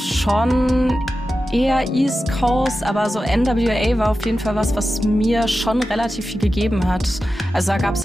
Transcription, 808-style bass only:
0.11 D#2
0.51 D#1
1.09 D#1
1.30 D#1
2.27 F#1
3.27 G#1
3.85 G#1
4.63 F1
6.43 C2
6.82 F1
7.40 F2
7.79 A#1

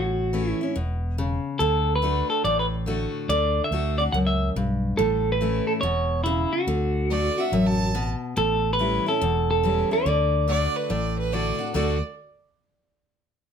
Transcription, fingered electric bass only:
Already playing: A1
0.76 E1
1.60 D2
2.44 A1
3.29 D2
3.71 D2
4.13 C#2
4.56 B1
4.98 A1
5.83 E1
6.67 D2
7.52 A1
8.37 A1
9.22 E1
10.05 D2
10.90 A1
11.75 D2

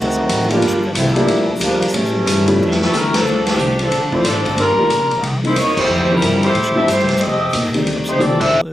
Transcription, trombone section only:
Already playing: D#3 A3 C4 F#4
0.49 G3 A#3 D4 F4
0.95 F3 A3 C4 E4
1.15 G3 A#3 D4 E4
1.61 F3 G3 A#3 D4
1.94 E3 G3 A3 C#4

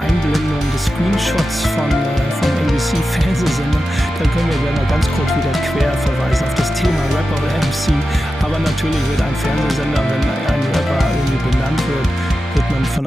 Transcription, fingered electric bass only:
0.09 G1
0.61 G1
0.87 A1
1.65 A2
2.17 A2
2.43 F2
2.69 A#1
2.95 A#1
3.73 F2
4.25 A#1
4.77 G1
5.03 F1
5.80 C2
6.33 C2
6.59 A1
6.85 G1
7.10 G1
7.89 D2
8.41 G1
8.93 G1
9.19 A1
9.96 A2
10.49 A2
10.74 F2
11.01 A#1
11.26 A#1
12.05 F2
12.57 A#1

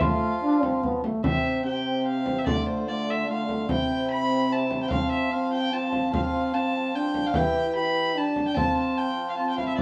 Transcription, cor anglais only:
0.01 F4
1.25 G4
1.66 G4
2.47 F4
2.89 F4
3.30 F4
3.71 E4
4.92 F4
5.33 F4
5.73 F4
6.14 F4
6.54 F4
7.35 G4
7.76 G4
8.57 F4
9.38 F4
9.58 E4

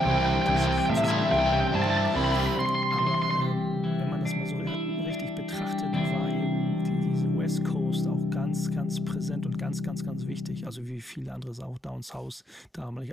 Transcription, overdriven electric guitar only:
0.03 C3 G3 C4 E4
0.45 C3 G3 C4 E4
0.67 muted overdriven electric guitar stroke
1.08 G3 C4 E4
1.29 C3 G3 C4 E4
1.51 muted overdriven electric guitar stroke
1.72 C3 G3 C4 E4
2.14 C3 G3 C4 E4
2.35 G3 C4 E4

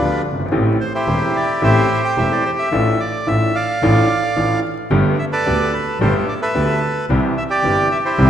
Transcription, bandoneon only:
Already playing: D4 F4 B4
0.81 C5
0.94 E4 G4 C5
1.36 D5
1.64 G4 C5 E5
2.04 G5
2.18 E5
2.32 D5
2.45 C5
2.59 E5
3.00 D5
3.27 E5
3.55 D5 F5
5.19 E5
5.32 A4 B4 D5
5.73 B4
6.01 A4 C5
6.29 D5
6.42 A4 B4 E5
7.38 E5
7.50 G4 D5
7.92 E5
8.05 E4 G4 C5

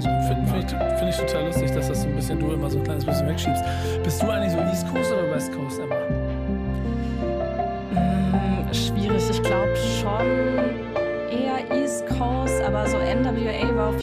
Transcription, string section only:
0.03 C3 C4 F4 G4
1.57 C4
3.07 F3 A4
6.09 C3 G3 A#3 F4
9.09 D4 A4
12.12 C3 C4 F4 A4
13.63 C3 G3 A#3 E4

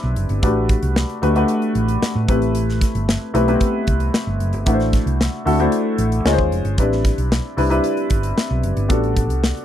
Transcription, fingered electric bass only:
0.04 B1
0.17 F#1
0.30 G1
0.43 A1
0.83 C2
1.23 D2
1.75 A1
2.02 muted fingered electric bass stroke
2.15 A2
2.28 A1
2.95 G1
3.34 B1
3.88 C2
4.27 G1
4.40 F#1
4.54 G1
4.67 A1
5.06 C2
5.46 D2
5.98 A1
6.25 C#2
6.39 D#2
6.51 F1
6.65 G1
6.78 A1
7.18 B1
7.57 C2
8.11 G1
8.51 B1
8.63 F#1
8.77 G1
8.90 A1
9.30 C2

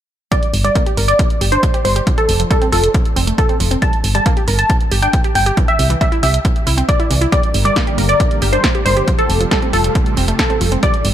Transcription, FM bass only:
0.54 G1
0.97 G1
1.41 G1
1.85 G1
2.29 F1
2.72 F1
3.16 F1
3.60 F1
4.04 G1
4.48 G1
4.92 G1
5.35 G1
5.79 C2
6.23 C2
6.67 C2
7.11 C2
7.54 G1
7.98 G1
8.42 G1
8.86 G1
9.29 F1
9.73 F1
10.17 F1
10.61 F1
11.05 G1

